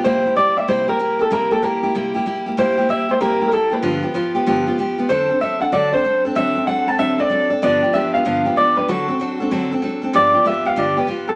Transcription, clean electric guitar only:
X:1
M:4/4
L:1/16
Q:"Swing" 1/4=190
K:Gmix
V:1 name="Clean electric guitar"
c4 d2 e2 c2 _B4 A2 | _B2 A2 B4 z8 | c4 e2 c2 _B3- B/2 B/2 A2 =B2- | B4 z12 |
c4 e2 ^f2 d2 c4 z2 | e4 ^f2 a2 e2 d4 z2 | d4 e2 f6 d2 B2 | ^F12 z4 |
d4 e2 f2 d2 B4 A2 |]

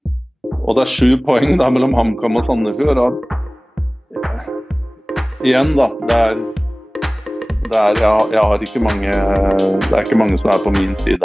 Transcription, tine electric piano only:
X:1
M:4/4
L:1/16
Q:"Swing 16ths" 1/4=129
K:Fm
V:1 name="Tine electric piano"
z3 [EFAc] z2 [EFAc] z4 [EFAc] z2 [EFAc]2- | [EFAc]3 [EFAf]3 [EFAc] z3 [EFAc] z4 z | z3 [EFAc] z2 [EFAc] z4 [EFAc] z2 [EFAc]2- | [EFAc]3 [EFAf]3 [EFAc] z4 [EFAc] z2 [EFAc] z |
z3 [EFAc] z2 [EFAc] z4 [EFAc] z2 [EFAc]2- | [EFAc]3 [EFAf]3 [EFAc] z3 [EFAc] z4 z |]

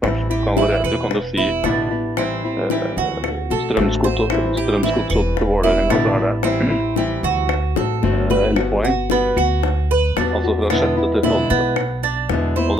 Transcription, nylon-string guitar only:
X:1
M:4/4
L:1/8
Q:1/4=113
K:G
V:1 name="Nylon-string guitar"
[E,G,CE] [G,CE] [E,G,CE]2 z [G,B,E] [B,,D,G,B,E] [G,B,E] | [E,G,CE] [G,CE] [E,G,CE]2 z [A,CF] [D,A,CF] [A,CF] | [E,G,CE] [G,CE] [E,G,CE]2 z [G,B,E] [B,,D,G,B,E] [G,B,E] | [E,G,CE] [G,CE] [E,G,CE]2 z [A,CF] [D,A,CF] [A,CF] |
[G,B,F] [B,F] [G,B,F] [B,F] z2 [G,B,F] [B,F] | [B,,D,^G,B,E] [G,B,E] [B,,D,G,B,E] [G,B,E] z2 [B,,D,G,B,E] [G,B,E] |]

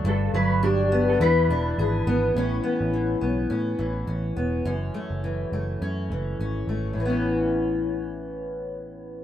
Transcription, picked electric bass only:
X:1
M:4/4
L:1/16
Q:"Swing 16ths" 1/4=104
K:A
V:1 name="Picked electric bass" clef=bass
=G,,,2 G,,,6 E,,2 E,,,2 ^G,,,2 G,,,2 | A,,,2 z A,,,3 B,,,2 A,,2 A,,,2 A,,,2 E,,,2 | F,,,2 z F,,,3 F,,,2 F,,2 F,,,2 G,,,2 G,,,2 | A,,,16 |]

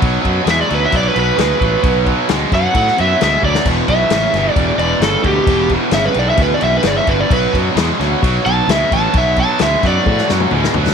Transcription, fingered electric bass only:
X:1
M:4/4
L:1/8
Q:1/4=131
K:Bm
V:1 name="Fingered electric bass" clef=bass
B,,, F,, E,, D,, B,,, B,,, D,, A,,, | B,,,2 D,, F,, A,, F,, D,, D,, | E,,, B,,, A,,, G,,, E,,, E,,, G,,, D,, | E,,,2 G,,, B,,, D,, B,,, G,,, G,,, |
B,,, F,, E,, D,, B,,, B,,, D,, A,,, | B,,,2 D,, F,, A,, F,, D,, D,, |]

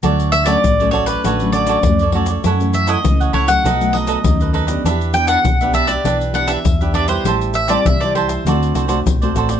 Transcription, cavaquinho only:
X:1
M:4/4
L:1/16
Q:1/4=100
K:D
V:1 name="Cavaquinho"
[FAcd]3 [FAcd] z [Acd] [FAcd] [Acd] [FAcd]2 [FAcd] [FAcd] z [Acd] [FAcd] [Acd] | [EAcf]3 [EAcf] z [Acf] [EAcf] [Acf] [^DAB^d]2 [DABd] [DABd] z [ABd] [DABd] [ABd] | [DGBe]3 [DGBe] z [GBe] [DGBe] [GBe] [DGBe]2 [DGBe] [DGBe] z [GBe] [DGBe] [GBe] | [G=cea]3 [Gcea] z [cea] [Gcea] [cea] [FAcd]2 [FAcd] [FAcd] z [Acd] [FAcd] [Acd] |]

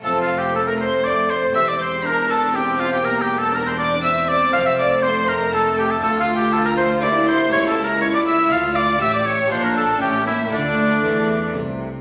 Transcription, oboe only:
X:1
M:3/4
L:1/16
Q:1/4=120
K:F
V:1 name="Oboe"
(3A2 F2 G2 A B c2 d2 c2 | e d c2 B2 A2 G2 F G | (3B2 G2 A2 B c d2 e2 d2 | f e d2 c2 B2 A2 G A |
[K:Dm] (3A2 F2 G2 A B c2 d2 c2 | (3^c2 A2 ^A2 c d e2 f2 d2 | e d ^c2 =c B A2 G2 E2 | D8 z4 |]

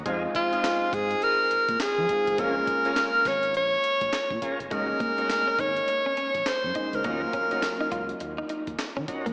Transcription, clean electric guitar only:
X:1
M:4/4
L:1/16
Q:"Swing 16ths" 1/4=103
K:Bbm
V:1 name="Clean electric guitar"
z16 | z16 | A, z B, z2 D E z2 D D z3 E z | B, z D z2 E F z2 E E z2 D z B, |]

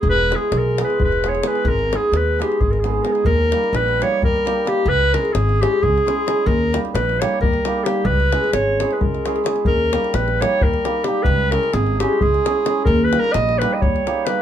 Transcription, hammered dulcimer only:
X:1
M:7/8
L:1/8
Q:1/4=131
K:D#phr
V:1 name="Hammered dulcimer"
z [G,B,EG] z [G,B,EG] z [G,B,EG] [G,B,EG] | z [G,B,DG] z [G,B,DG] z [G,B,DG] [G,B,DG] | z [=G,A,D=G] z [G,A,DG] z [G,A,DG] [G,A,DG] | z [G,CEG] z [G,CEG] z [G,CEG] [G,CEG] |
z [=G,A,D=G] z [G,A,DG] z [G,A,DG] [G,A,DG] | z [G,CEG] z [G,CEG] z [G,CEG] [G,CEG] | z [=G,A,D=G] z [G,A,DG] z [G,A,DG] [G,A,DG] | z [G,CEG] z [G,CEG] z [G,CEG] [G,CEG] |
z [=G,A,D=G] z [G,A,DG] z [G,A,DG] [G,A,DG] |]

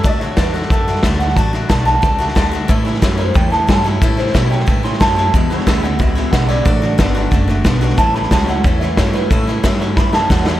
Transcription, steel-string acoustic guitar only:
X:1
M:4/4
L:1/8
Q:1/4=181
K:Amix
V:1 name="Steel-string acoustic guitar"
[D,A,DF] [A,DF] [D,A,DF] [A,DF] [D,A,DF] [A,DF] [D,A,DF] [A,DF] | [D,A,DF] [A,DF] [D,A,DF] [A,DF] [D,A,DF] [A,DF] [D,A,DF] [A,DF] | [A,,E,A,CE] [A,CE] [A,,E,A,CE] [A,CE] [E,A,CE] [A,CE] [A,,E,A,CE] [A,CE] | [A,,E,A,CE] [A,CE] [A,,E,A,CE] [A,CE] [E,A,CE] [A,CE] [A,,E,A,CE] [A,CE] |
[E,,B,,E,^G,B,E] [E,G,B,E] [E,,B,,E,G,B,E] [E,G,B,E] [E,G,B,E] [E,G,B,E] [E,,B,,E,G,B,E] [E,G,B,E] | [D,A,DF] [A,DF] [D,A,DF] [A,DF] [D,A,DF] [A,DF] [D,A,DF] [A,DF] | [A,,E,A,CE] [A,CE] [A,,E,A,CE] [A,CE] [E,A,CE] [A,CE] [A,,E,A,CE] [A,CE] | [A,,E,A,CE] [A,CE] [A,,E,A,CE] [A,CE] [E,A,CE] [A,CE] [A,,E,A,CE] [A,CE] |]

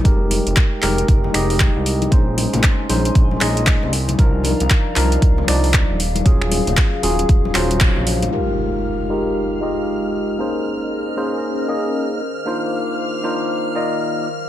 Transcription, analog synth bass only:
X:1
M:4/4
L:1/16
Q:"Swing 16ths" 1/4=116
K:Fm
V:1 name="Analog synth bass" clef=bass
F,,,3 F,,, z2 F,,, z F,,, z F,,,3 C,,3 | B,,,3 B,,, z2 B,,, z B,,, z B,,,3 C,,3 | C,,3 C,, z2 C,, z C,, z C,,3 E,,,3 | E,,,3 E,,, z2 E,,, z E,,, z E,,,3 B,,,3 |
z16 | z16 | z16 |]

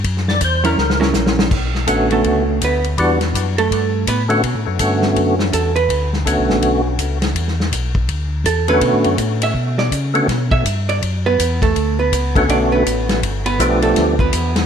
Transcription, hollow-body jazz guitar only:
X:1
M:4/4
L:1/8
Q:"Swing" 1/4=164
K:Bm
V:1 name="Hollow-body jazz guitar"
z3 [F,CE^A] z [F,CEA]3 | z3 [A,A]3 [B,B] z | z3 [A,A]3 [B,B] z | z6 A B- |
B z6 z | z6 A B- | B z2 e2 d z2 | z e2 d z [B,B]2 [A,A]- |
[A,A] [B,B]3 [Dd] [B,B]3 | z [B,B]2 [A,A]2 [B,B]3 |]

